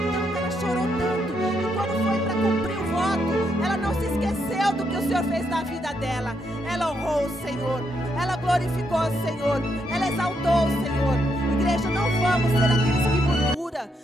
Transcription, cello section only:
0, 0, Header, 1, 2, 480
1, 0, Start_track
1, 0, Key_signature, 3, "major"
1, 0, Tempo, 492611
1, 1297, Time_signature, 3, 2, 24, 8
1, 3230, Tempo, 515907
1, 6590, Tempo, 492611
1, 10910, Tempo, 484262
1, 13075, End_track
2, 0, Start_track
2, 0, Title_t, "Cello section"
2, 0, Program_c, 0, 48
2, 0, Note_on_c, 0, 68, 103
2, 335, Note_off_c, 0, 68, 0
2, 344, Note_on_c, 0, 73, 99
2, 422, Note_off_c, 0, 73, 0
2, 579, Note_on_c, 0, 71, 93
2, 812, Note_off_c, 0, 71, 0
2, 814, Note_on_c, 0, 69, 103
2, 1167, Note_off_c, 0, 69, 0
2, 1182, Note_on_c, 0, 68, 85
2, 1293, Note_on_c, 0, 66, 106
2, 1300, Note_off_c, 0, 68, 0
2, 1532, Note_off_c, 0, 66, 0
2, 1536, Note_on_c, 0, 69, 97
2, 1777, Note_off_c, 0, 69, 0
2, 1777, Note_on_c, 0, 73, 107
2, 2256, Note_off_c, 0, 73, 0
2, 2260, Note_on_c, 0, 69, 100
2, 2615, Note_off_c, 0, 69, 0
2, 2625, Note_on_c, 0, 68, 93
2, 2742, Note_off_c, 0, 68, 0
2, 2742, Note_on_c, 0, 64, 104
2, 3230, Note_off_c, 0, 64, 0
2, 3230, Note_on_c, 0, 69, 102
2, 3304, Note_off_c, 0, 69, 0
2, 3463, Note_on_c, 0, 68, 71
2, 3581, Note_off_c, 0, 68, 0
2, 3587, Note_on_c, 0, 66, 74
2, 3703, Note_on_c, 0, 64, 83
2, 3705, Note_off_c, 0, 66, 0
2, 3940, Note_on_c, 0, 62, 75
2, 3945, Note_off_c, 0, 64, 0
2, 4185, Note_on_c, 0, 61, 80
2, 4187, Note_off_c, 0, 62, 0
2, 5409, Note_off_c, 0, 61, 0
2, 5642, Note_on_c, 0, 45, 49
2, 6062, Note_off_c, 0, 45, 0
2, 6118, Note_on_c, 0, 45, 49
2, 6532, Note_off_c, 0, 45, 0
2, 6585, Note_on_c, 0, 45, 49
2, 7014, Note_off_c, 0, 45, 0
2, 7072, Note_on_c, 0, 47, 57
2, 7497, Note_off_c, 0, 47, 0
2, 7552, Note_on_c, 0, 47, 55
2, 7977, Note_off_c, 0, 47, 0
2, 8040, Note_on_c, 0, 47, 54
2, 8460, Note_off_c, 0, 47, 0
2, 8514, Note_on_c, 0, 45, 69
2, 8934, Note_off_c, 0, 45, 0
2, 8992, Note_on_c, 0, 45, 69
2, 9413, Note_off_c, 0, 45, 0
2, 9468, Note_on_c, 0, 45, 67
2, 9892, Note_off_c, 0, 45, 0
2, 9945, Note_on_c, 0, 49, 78
2, 10371, Note_off_c, 0, 49, 0
2, 10427, Note_on_c, 0, 49, 74
2, 10853, Note_off_c, 0, 49, 0
2, 10908, Note_on_c, 0, 49, 75
2, 11331, Note_off_c, 0, 49, 0
2, 11388, Note_on_c, 0, 45, 88
2, 11835, Note_off_c, 0, 45, 0
2, 11868, Note_on_c, 0, 47, 92
2, 12348, Note_on_c, 0, 49, 86
2, 12350, Note_off_c, 0, 47, 0
2, 12820, Note_off_c, 0, 49, 0
2, 12830, Note_on_c, 0, 50, 92
2, 13075, Note_off_c, 0, 50, 0
2, 13075, End_track
0, 0, End_of_file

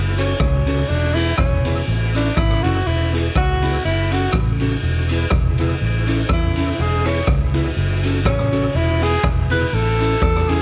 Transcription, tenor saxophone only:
0, 0, Header, 1, 2, 480
1, 0, Start_track
1, 0, Tempo, 490597
1, 1839, Time_signature, 4, 2, 24, 8
1, 10383, End_track
2, 0, Start_track
2, 0, Title_t, "Tenor saxophone"
2, 0, Program_c, 0, 66
2, 180, Note_on_c, 0, 61, 88
2, 869, Note_on_c, 0, 62, 102
2, 884, Note_off_c, 0, 61, 0
2, 1119, Note_on_c, 0, 64, 114
2, 1133, Note_off_c, 0, 62, 0
2, 1348, Note_off_c, 0, 64, 0
2, 1354, Note_on_c, 0, 61, 92
2, 1803, Note_off_c, 0, 61, 0
2, 2116, Note_on_c, 0, 62, 90
2, 2316, Note_on_c, 0, 64, 98
2, 2331, Note_off_c, 0, 62, 0
2, 2570, Note_on_c, 0, 66, 100
2, 2584, Note_off_c, 0, 64, 0
2, 2803, Note_on_c, 0, 64, 89
2, 2818, Note_off_c, 0, 66, 0
2, 3064, Note_off_c, 0, 64, 0
2, 3300, Note_on_c, 0, 66, 108
2, 3737, Note_off_c, 0, 66, 0
2, 3767, Note_on_c, 0, 64, 99
2, 4036, Note_on_c, 0, 66, 98
2, 4050, Note_off_c, 0, 64, 0
2, 4247, Note_off_c, 0, 66, 0
2, 6194, Note_on_c, 0, 64, 88
2, 6662, Note_on_c, 0, 68, 105
2, 6676, Note_off_c, 0, 64, 0
2, 6914, Note_on_c, 0, 73, 95
2, 6928, Note_off_c, 0, 68, 0
2, 7125, Note_off_c, 0, 73, 0
2, 8081, Note_on_c, 0, 61, 93
2, 8570, Note_on_c, 0, 64, 99
2, 8585, Note_off_c, 0, 61, 0
2, 8836, Note_on_c, 0, 68, 108
2, 8850, Note_off_c, 0, 64, 0
2, 9045, Note_off_c, 0, 68, 0
2, 9307, Note_on_c, 0, 71, 100
2, 9467, Note_off_c, 0, 71, 0
2, 9467, Note_on_c, 0, 71, 77
2, 9525, Note_on_c, 0, 69, 117
2, 9540, Note_off_c, 0, 71, 0
2, 10269, Note_on_c, 0, 68, 105
2, 10284, Note_off_c, 0, 69, 0
2, 10383, Note_off_c, 0, 68, 0
2, 10383, End_track
0, 0, End_of_file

